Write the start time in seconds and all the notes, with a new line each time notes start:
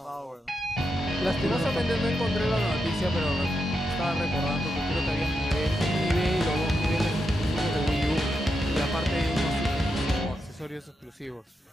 0.48 G#5
0.77 F#1 F#2 C#3 F#3 A#3 C#4 F#5
0.94 F#1
1.08 F#1 F#2 C#3 F#3 A#3 C#4 D#5
1.37 F#1 F#2 C#3 F#3 A#3 C#4 C#5
1.52 F#1
1.66 F#1 F#2 C#3 F#3 A#3 C#4 D#5
1.82 F#1
1.95 F#1 F#2 C#3 F#3 A#3 C#4 C#5
2.10 F#1 D#5
2.26 F#1 F#2 C#3 F#3 A#3 C#4
2.40 B1 C#5
2.56 A#1 A#2 F3 A#3 F4 F5
2.70 F#1 D#5
2.85 G#1 G#2 D#3 G#3 D#4 B5
3.00 F1
3.13 F#1 F#2 C#3 F#3 A#3 C#4 F#4 A#5
3.29 F#1
3.42 F#1 F#2 C#3 F#3 A#3 C#4 F#4 G#5
3.73 F#1 F#2 C#3 F#3 A#3 C#4 F#4 F#5
3.88 F#1
4.02 F#1 F#2 C#3 F#3 A#3 C#4 F#4 G#5
4.17 F#1
4.32 F#1 F#2 C#3 F#3 A#3 C#4 F#4 F#5
4.47 F#1 G#5
4.62 F#1 F#2 C#3 F#3 A#3 C#4 F#4
4.76 F#1 F#5
4.90 C#2 C#3 G#3 C#4 G#4 A#5
5.06 G#1 G#5
5.21 C#2 C#3 G#3 C#4 G#4 G#5
5.37 C#2
5.51 G#1 G#2 D#3 G#3 B3 D#4 G#4 D#5, kick, open hi-hat
5.66 G#1, kick, open hi-hat
5.81 G#1 G#2 D#3 G#3 B3 D#4 G#4 F5, snare, open hi-hat
5.95 open hi-hat
6.10 G#1 G#2 D#3 G#3 B3 D#4 G#4 F#5, kick, open hi-hat
6.25 G#1, kick, open hi-hat
6.39 G#1 G#2 D#3 G#3 B3 D#4 G#4, snare, open hi-hat
6.55 G#1 G#5, open hi-hat
6.69 G#1 G#2 D#3 G#3 B3 D#4 G#4, kick, open hi-hat
6.84 G#1, kick, open hi-hat
6.98 G#1 G#2 D#3 G#3 B3 D#4 G#4, snare, open hi-hat
7.13 G#1, open hi-hat
7.27 G#1 G#2 D#3 G#3 B3 D#4 G#4, kick, open hi-hat
7.43 D#2, kick, open hi-hat
7.57 G#1 G#2 D#3 G#3 B3 D#4 G#4 F#5, snare, open hi-hat
7.73 C2, open hi-hat
7.87 C#2 C#3 G#3 C#4 F4 G#4 F5, kick, open hi-hat
8.02 C#2, kick, open hi-hat
8.10 C#5
8.16 C#2 C#3 G#3 C#4 F4 G#4 D#5, snare, open hi-hat
8.32 open hi-hat
8.47 C#2 C#3 G#3 C#4 F4 G#4 C#5, kick, open hi-hat
8.62 C#2, kick, open hi-hat
8.76 C#2 C#3 G#3 C#4 F4 G#4 D#5, snare, open hi-hat
8.91 C#2, open hi-hat
9.06 C#2 C#3 G#3 C#4 F4 G#4 F5, kick, open hi-hat
9.21 C#2, kick, open hi-hat
9.35 C#2 C#3 G#3 C#4 F4 G#4, snare, open hi-hat
9.50 C#2, open hi-hat
9.65 C#2 C#3 G#3 C#4 F4 G#4, kick, open hi-hat
9.80 G#1, kick, open hi-hat
9.94 C#2 C#3 G#3 C#4 F4 G#4, snare
10.08 F#1 F#2 C#3 F#3 A#3 C#4 F#5, kick, crash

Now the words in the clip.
Ah, bueno. Lastimosamente no encontré la noticia, pero re- estaba recordando que creo que había un nivel, un nivel o dos niveles exclusivos de Wii U y aparte de unos ítems o accesorios exclusivos.